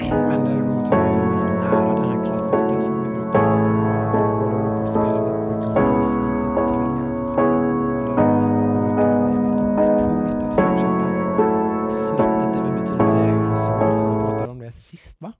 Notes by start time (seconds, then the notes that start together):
Already playing: G#1 G#2 B3 D#4 G#4 D#5
0.11 B3 D#4 G#4 D#5
0.92 F#1 F#2 A3 E4 F#4 C#5
1.72 A3 E4 F#4 C#5
2.53 A3 E4 F#4 C#5
3.34 A1 A2 A3 E4 G#4 C#5
4.14 A3 E4 G#4 D#5
4.95 A3 E4 G#4 D#5
5.76 C#2 C#3 B3 E4 G#4 C#5
6.57 B3 E4 G#4 C#5
7.38 B3 E4 G#4 C#5
8.17 G#1 G#2 B3 D#4 G#4 D#5
8.97 B3 D#4 G#4 D#5
9.77 B3 D#4 G#4 D#5
10.58 F#1 F#2 A3 E4 F#4 C#5
11.38 A3 E4 F#4 A4
12.19 A3 E4 F#4 C#5
12.99 A1 A2 A3 E4 G#4 C#5
13.81 A3 E4 G#4 C#5